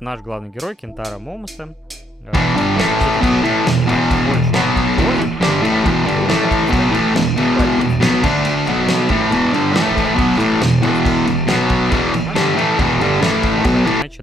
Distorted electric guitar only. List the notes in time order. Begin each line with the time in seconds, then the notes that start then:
2.33 E2 B2 E3
2.55 G2 D3 G3
2.76 A2 E3 A3
3.21 B2 F#3 B3
3.42 A2 E3 A3
3.65 E2 B2
3.86 E2 B2 E3
4.31 E2 B2
4.53 B2 F#3 B3
4.98 E2 B2 E3
5.20 muted distorted electric guitar stroke
5.41 G2 D3 G3
5.62 A2 E3 A3
5.83 E2 B2 E3
6.05 G2 D3 G3
6.27 A2 E3 A3
6.70 B2 F#3 B3
6.91 A2 E3 A3
7.15 E2 B2
7.36 E2 B2 E3
7.80 E2 B2
8.00 B2 F#3 B3
8.24 D3 A3 D4
8.67 B2 F#3 B3
9.09 A2 E3 A3
9.30 E2 B2 E3
9.53 G2 D3 G3
9.74 A2 E3 A3
10.15 B2 F#3 B3
10.38 A2 E3 A3
10.61 E2 B2
10.82 E2 B2 E3
11.26 E2 B2
11.47 B2 F#3 B3
11.91 E2 B2 E3
12.14 muted distorted electric guitar stroke
12.35 G2 D3 G3
12.55 A2 E3 A3
12.79 E2 B2 E3
13.00 G2 D3 G3
13.21 A2 E3 A3
13.65 B2 F#3 B3
13.85 A2 E3 A3